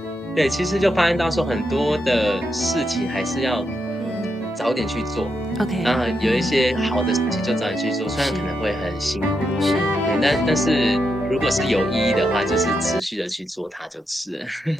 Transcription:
0.00 0.38 A2 soft
0.00 0.03 A3 soft
0.00 0.34 A3 soft
0.00 0.15 E4 soft
0.00 0.11 E4 soft
0.00 0.45 A4 soft
0.00 0.21 C#5 medium
0.22 0.42 E3 soft
0.22 0.41 C#4 soft
0.42 1.14 D2 soft
0.42 0.80 D4 medium
0.42 1.52 F#5 soft
0.60 0.89 F#4 soft
0.79 1.08 A2 soft
0.79 1.14 A3 medium
0.97 1.26 A3 soft
1.15 1.50 D2 soft
1.15 1.35 B3 medium
1.33 1.53 A3 medium
1.33 1.51 F#4 soft
1.51 2.23 D#2 soft
1.51 1.71 B3 medium
1.51 2.62 A5 soft
1.70 1.88 A3 medium
1.70 1.99 F#4 soft
1.87 2.16 D#3 soft
1.87 1.95 G3 medium
2.06 2.24 F#3 medium
2.06 2.35 B3 soft
2.24 2.58 D#2 soft
2.24 2.31 F#4 medium
2.41 2.49 D#4 medium
2.41 2.59 F#4 soft
2.59 3.29 E2 medium
2.59 2.95 E4 medium
2.59 3.66 G5 soft
2.77 3.05 E4 soft
2.95 3.24 B2 soft
2.95 3.02 B3 medium
3.13 3.42 B3 soft
3.13 3.33 D4 medium
3.31 3.66 E2 soft
3.31 3.51 C#4 medium
3.49 3.67 B3 medium
3.49 3.68 E4 soft
3.67 4.40 A2 soft
3.67 4.44 A3 medium
3.67 4.00 D5 soft
3.86 4.16 D4 soft
4.05 4.34 F#3 soft
4.05 4.25 E5 medium
4.23 4.42 A3 soft
4.23 4.41 D5 soft
4.41 4.78 A2 soft
4.41 4.60 E4 medium
4.41 4.49 C#5 soft
4.59 4.77 C#4 soft
4.59 4.79 C#4 soft
4.59 4.77 A4 soft
4.59 4.67 E5 soft
4.79 5.50 D2 soft
4.79 5.17 D4 medium
4.79 5.89 F#5 soft
4.98 5.27 F#4 soft
5.16 5.45 A2 soft
5.16 5.53 A3 medium
5.34 5.63 A3 soft
5.51 5.86 D2 soft
5.51 5.71 B3 medium
5.69 5.88 A3 medium
5.69 5.87 F#4 soft
5.87 6.56 D#2 medium
5.87 6.04 B3 medium
5.87 6.94 A5 soft
6.05 6.22 A3 medium
6.05 6.33 F#4 soft
6.22 6.51 D#3 soft
6.22 6.39 G3 medium
6.40 6.47 F#3 medium
6.40 6.69 B3 soft
6.57 6.93 D#2 soft
6.57 6.65 B3 medium
6.75 6.93 A3 medium
6.75 6.94 F#4 medium
6.93 7.28 E2 medium
6.93 7.31 B3 medium
6.93 7.28 G5 medium
7.11 7.28 E4 soft
7.11 7.28 G4 medium
7.29 7.66 A2 medium
7.29 7.47 F#3 medium
7.29 7.66 D5 medium
7.47 7.55 A3 medium
7.47 7.65 D4 soft
7.47 7.65 A4 medium
7.67 8.04 A2 soft
7.67 8.05 C#4 medium
7.67 8.05 E5 medium
7.87 8.04 E4 soft
7.87 8.04 A4 soft
8.06 8.82 D2 soft
8.06 9.01 D4 medium
8.06 9.01 F#5 soft
8.26 8.57 F#4 soft
8.45 8.76 A2 soft
8.64 8.95 A3 soft
8.84 9.21 D2 soft
9.03 9.22 F#4 soft
9.21 10.28 G2 medium
9.21 9.39 D4 medium
9.21 9.30 D4 loud
9.31 9.46 D3 soft
9.40 9.55 G3 soft
9.40 9.60 C4 medium
9.40 9.48 C4 medium
9.49 9.64 G4 medium
9.58 9.78 D4 medium
9.58 9.79 D4 medium
9.58 9.74 B4 soft
9.68 9.83 G4 medium
9.77 9.96 G4 medium
9.77 9.98 G4 medium
9.77 9.91 G5 medium
9.86 10.01 B5 medium
9.95 10.14 E4 medium
9.95 10.15 E4 medium
9.95 10.10 G5 soft
10.05 10.19 G4 soft
10.13 10.33 D4 medium
10.13 10.32 D4 medium
10.13 10.28 B4 soft
10.23 10.32 G4 soft
10.31 11.37 B1 medium
10.31 10.50 E4 medium
10.31 10.39 E4 medium
10.40 10.55 B2 soft
10.48 10.64 G3 soft
10.48 10.66 D4 medium
10.48 10.70 D4 medium
10.59 10.73 G4 medium
10.67 11.21 B3 medium
10.67 11.22 B3 medium
10.67 10.82 D5 medium
10.77 10.91 G4 soft
10.86 11.00 G5 soft
10.94 11.09 D6 medium
11.03 11.18 G5 soft
11.21 11.36 D5 soft
11.30 11.40 G4 soft
11.39 12.44 C2 medium
11.39 11.48 G4 medium
11.39 11.77 E5 medium
11.48 11.63 G2 soft
11.57 11.72 G3 medium
11.57 11.66 F#4 medium
11.66 11.81 E4 soft
11.75 11.84 G4 medium
11.75 11.90 C5 medium
11.75 12.14 D5 medium
11.84 11.99 G4 medium
11.94 12.15 C5 medium
11.94 12.08 E5 medium
12.02 12.17 C6 medium
12.12 12.33 A4 medium
12.12 12.50 C5 medium
12.12 12.27 E5 medium
12.21 12.36 G4 soft
12.31 12.49 G4 medium
12.31 12.45 C5 medium
12.40 12.49 E4 medium
12.48 13.00 E2 medium
12.48 12.67 A4 loud
12.48 12.85 E5 medium
12.59 12.73 E3 soft
12.67 12.81 G3 soft
12.67 12.84 G4 medium
12.77 12.90 E4 medium
12.84 13.00 E4 medium
12.84 12.99 C5 medium
12.84 13.00 D5 medium
12.93 13.00 G4 medium

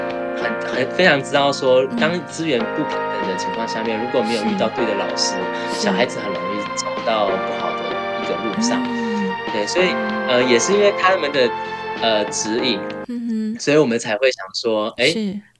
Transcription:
0.00 0.30 A#1 medium
0.00 0.69 A#2 medium
0.00 0.31 C4 loud
0.00 0.31 F4 medium
0.00 0.31 A#4 medium
0.00 0.31 D5 loud
0.10 kick loud
0.10 closed hi-hat medium
0.40 0.67 A#1 medium
0.40 1.39 C4 medium
0.40 1.40 F4 medium
0.40 1.40 A#4 medium
0.40 1.40 D5 medium
0.40 snare soft
0.40 closed hi-hat medium
0.72 0.98 A#1 medium
0.72 snare loud
0.72 closed hi-hat medium
1.04 1.30 A#1 medium
1.04 kick loud
1.04 closed hi-hat medium
1.36 1.61 A#1 loud
1.36 kick medium
1.36 closed hi-hat medium
1.67 1.93 A#1 medium
1.67 closed hi-hat medium
1.98 2.24 A#1 medium
1.98 snare medium
1.98 closed hi-hat medium
2.29 2.55 G1 medium
2.29 open hi-hat medium
2.59 2.86 G#1 loud
2.59 3.50 G#2 medium
2.59 2.85 C4 medium
2.59 2.86 G#4 medium
2.59 2.86 A#4 medium
2.59 3.83 A#4 medium
2.59 2.86 D#5 medium
2.59 3.83 A#5 medium
2.59 kick loud
2.59 closed hi-hat medium
2.91 3.17 G#1 medium
2.91 3.89 C4 medium
2.91 3.90 G#4 medium
2.91 3.90 A#4 medium
2.91 3.90 D#5 medium
2.91 kick loud
2.91 closed hi-hat medium
3.23 3.48 G#1 loud
3.23 snare loud
3.23 closed hi-hat medium
3.54 3.80 A#1 medium
3.54 kick loud
3.54 closed hi-hat medium
3.85 4.11 G#1 loud
3.85 4.77 G#4 medium
3.85 4.77 G#5 medium
3.85 kick medium
3.85 closed hi-hat medium
4.15 4.42 G#1 medium
4.15 closed hi-hat medium
4.47 4.74 G#1 medium
4.47 snare loud
4.47 closed hi-hat medium
4.78 5.30 A#1 loud
4.78 5.68 A#2 medium
4.78 5.30 C4 loud
4.78 5.30 F4 medium
4.78 5.30 A#4 medium
4.78 6.02 A#4 medium
4.78 5.31 D5 loud
4.78 6.02 A#5 medium
4.78 open hi-hat medium
5.09 kick loud
5.09 closed hi-hat medium
5.40 5.67 A#1 medium
5.40 6.39 C4 medium
5.40 6.39 F4 medium
5.40 6.39 A#4 medium
5.40 6.39 D5 medium
5.40 snare soft
5.40 closed hi-hat medium
5.72 5.98 A#1 loud
5.72 snare loud
5.72 closed hi-hat medium
6.03 6.29 A#1 medium
6.03 7.26 C5 medium
6.03 7.26 C6 medium
6.03 kick medium
6.03 closed hi-hat medium
6.35 6.61 A#1 loud
6.35 kick medium
6.35 closed hi-hat medium
6.66 6.92 A#1 loud
6.66 kick medium
6.66 closed hi-hat medium
6.97 7.23 A#1 medium
6.97 snare loud
6.97 closed hi-hat medium
7.28 7.80 G1 loud
7.28 8.18 G2 medium
7.28 7.80 A#3 loud
7.28 7.80 F4 medium
7.28 7.80 G4 medium
7.28 8.51 D5 medium
7.28 7.81 D5 loud
7.28 8.51 D6 medium
7.28 open hi-hat medium
7.60 kick loud
7.60 closed hi-hat medium
7.90 8.17 G1 medium
7.90 8.88 A#3 medium
7.90 8.88 F4 medium
7.90 8.89 G4 medium
7.90 8.89 D5 loud
7.90 kick loud
7.90 closed hi-hat medium
8.23 8.48 G1 medium
8.23 snare loud
8.23 closed hi-hat medium
8.53 8.79 G1 medium
8.53 9.76 A#4 medium
8.53 9.76 A#5 medium
8.53 kick loud
8.53 closed hi-hat medium
8.85 9.10 G1 medium
8.85 kick medium
8.85 closed hi-hat loud
9.16 9.42 G1 medium
9.16 closed hi-hat medium
9.47 9.73 G1 loud
9.47 snare loud
9.47 closed hi-hat medium
9.78 10.29 F1 loud
9.78 10.29 A3 medium
9.78 10.29 F4 medium
9.78 10.30 G4 medium
9.78 11.31 C5 medium
9.78 10.30 C5 loud
9.78 11.31 C6 medium
9.78 open hi-hat medium
10.10 kick loud
10.10 closed hi-hat medium
10.40 10.66 F1 medium
10.40 11.38 A3 medium
10.40 11.38 F4 medium
10.40 11.38 G4 medium
10.40 11.39 A4 loud
10.40 closed hi-hat medium
10.71 10.97 F1 medium
10.71 snare loud
10.71 closed hi-hat medium
11.02 11.28 F1 medium
11.02 kick loud
11.02 closed hi-hat medium
11.34 11.60 F1 loud
11.34 12.57 A4 medium
11.34 12.57 A5 medium
11.34 kick loud
11.34 closed hi-hat medium
11.65 11.91 F1 medium
11.65 closed hi-hat medium
11.96 12.22 F1 medium
11.96 snare medium
12.28 12.54 G1 medium
12.28 mid tom medium
12.45 floor tom medium
12.57 12.85 G#1 medium
12.57 13.04 G#2 medium
12.57 13.04 A#3 medium
12.57 13.04 D#4 medium
12.57 13.04 G#4 medium
12.57 13.04 C5 medium
12.57 kick loud
12.57 closed hi-hat medium
12.90 13.04 G#1 medium
12.90 kick medium
12.90 closed hi-hat medium

